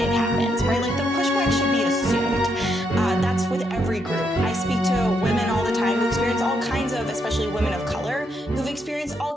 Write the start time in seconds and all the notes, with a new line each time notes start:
Already playing: A#3 F#4 A#4 A#5
0.03 F#1 A#3
0.32 F#1 F#3
0.60 F#1 A#3 B3 B4 B5
0.89 F#1 A#3 C#4 C#5 C#6
1.47 F#1 A#3
2.05 F#1 A#3 A#4 A#5
2.34 F#1 A#3
2.62 F#1 F#3 F#4 F#5
2.91 F#1 A#3
3.20 F#1 A#3
3.78 F#1 A#3
4.07 E3 E4 E5
4.36 F#1 F#3 A#3 F#4 F#5
4.65 F#1 A#3
4.95 F#1 F#3
5.23 F#1 G#3 A#3 G#4 G#5
5.52 F#1 A#3 A#4 A#5
6.12 F#1 A#3
6.71 D2 D3 C4 D4 D5
7.00 D2 C4
7.31 D2 A3
7.59 D2 C4
7.89 D2 C4
8.48 D2 C4
9.07 G1 G2 A#3 D4 A#4 D5, triangle